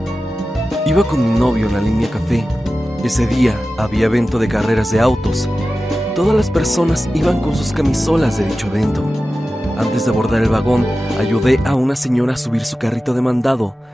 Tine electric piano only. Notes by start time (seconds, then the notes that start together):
Already playing: F#3 C#4 E4 A#4
1.34 F#3 C#4 E4 G#4
1.45 A#4
2.64 F#3 C4 D4 A4
3.94 F#3 C4 D4 A4
5.24 G3 B3 D4 F#4 B4
6.54 A3 B3 C4 F#4 B4
6.62 D#4
7.18 G#3 A#3 C4 D4 F4
7.83 G3 A3 C#4 E4 A4
8.81 G3 A3 C4 D4 A4
9.79 G3 A3 C4 D4 A4
10.44 G3 B3 D4 G4 B4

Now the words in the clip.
Iba con mi novio en la línea café. Ese día había evento de carreras de autos. Todas las personas iban con sus camisolas de dicho evento. Antes de abordar el vagón, ayudé a una señora a subir su carrito de mandado